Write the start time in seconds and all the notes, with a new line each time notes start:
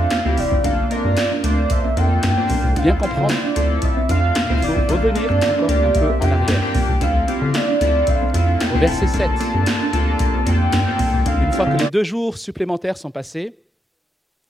Already playing: C4 D4 F4 A4 F5
0.10 snare, closed hi-hat
0.25 D2 C4 E4 F4 G4
0.37 F1 D5, muted clean electric guitar stroke, open hi-hat
0.51 F#1 C4, kick
0.64 G1 A#3 D4 F4 A4 F5, kick, closed hi-hat
0.78 muted clean electric guitar stroke
0.90 A#3 C4 D4 F4 A#4 D5, closed hi-hat
1.04 G2
1.17 muted clean electric guitar stroke, snare, closed hi-hat
1.31 D4
1.43 D2 A3 C4 D4 F4 C5 D5, closed hi-hat
1.50 A#3
1.70 E5, muted clean electric guitar stroke, kick, closed hi-hat
1.84 C4
1.96 F2 A#3 D4 F4 A4 G5, closed hi-hat
2.23 G2, muted clean electric guitar stroke, snare, closed hi-hat
2.37 A#3 C4 D4 F4 C5
2.50 C2 A#3, kick, open hi-hat
2.64 C#2, kick
2.76 D2 C4 D4 E4 F4 A4 F5, kick, closed hi-hat
2.91 muted clean electric guitar stroke
3.03 C4 E4 F4 C5, closed hi-hat
3.17 D3
3.24 E5
3.29 D5, muted clean electric guitar stroke, snare, closed hi-hat
3.44 D4
3.55 D2 C4 E4 F4 A4, closed hi-hat
3.82 E5, muted clean electric guitar stroke, kick, closed hi-hat
3.96 C4
4.09 F2 C4 D4 F4 A4 F5, closed hi-hat
4.35 snare, closed hi-hat
4.49 D2 C4 E4 F4 C5
4.62 F1 D5, muted clean electric guitar stroke, open hi-hat
4.76 F#1 C4, kick
4.88 G1 A#3 D4 F4 A4 F5, kick, closed hi-hat
5.03 muted clean electric guitar stroke
5.15 A#3 C4 D4 F4 A4 D5, closed hi-hat
5.29 G2
5.41 muted clean electric guitar stroke, snare, closed hi-hat
5.56 D4
5.68 D2 A#3 C4 D4 F4 G4 D5, closed hi-hat
5.95 E5, muted clean electric guitar stroke, kick, closed hi-hat
6.09 C4
6.21 F2 A#3 D4 F4 G4 G5, closed hi-hat
6.48 G2, muted clean electric guitar stroke, snare, closed hi-hat
6.62 A#3 C4 D4 F4 G4
6.75 C2 A#3, kick, open hi-hat
6.89 C#2, kick
7.00 D2 D3 F3 A3 C4 D4 E4 F4 A4 F5, kick, closed hi-hat
7.15 muted clean electric guitar stroke
7.28 C4 E4 F4 G4, closed hi-hat
7.41 D3
7.54 D5, muted clean electric guitar stroke, snare, closed hi-hat
7.68 D4
7.81 D2 C4 E4 F4 A4, closed hi-hat
8.07 F5, muted clean electric guitar stroke, kick, closed hi-hat
8.22 C4
8.34 F2 C4 D4 E4 F4 A4, closed hi-hat
8.60 G5, snare, closed hi-hat
8.74 D2 C4 E4 F4 A4
8.87 F1 A5, muted clean electric guitar stroke, open hi-hat
9.01 F#1 C4, kick
9.13 G1 G3 A#3 D4 F4 A4, kick, closed hi-hat
9.28 muted clean electric guitar stroke
9.40 A#3 C4 D4 F4 A4, closed hi-hat
9.54 G2
9.66 muted clean electric guitar stroke, snare, closed hi-hat
9.81 D4
9.92 D2 A#3 C4 D4 F4 A4, closed hi-hat
10.19 muted clean electric guitar stroke, kick, closed hi-hat
10.34 C4
10.45 F2 A#3 D4 F4 A4 G5, closed hi-hat
10.72 G2, muted clean electric guitar stroke, snare, closed hi-hat
10.86 A#3 C4 D4 F4 A4
10.99 C2 A#3, kick, open hi-hat
11.13 C#2, kick
11.25 D2 F3 C4 D4 E4 F4 A4 F5, kick, closed hi-hat
11.40 muted clean electric guitar stroke
11.52 C4 E4 F4 G4, closed hi-hat
11.66 D3
11.79 D5, muted clean electric guitar stroke, snare, closed hi-hat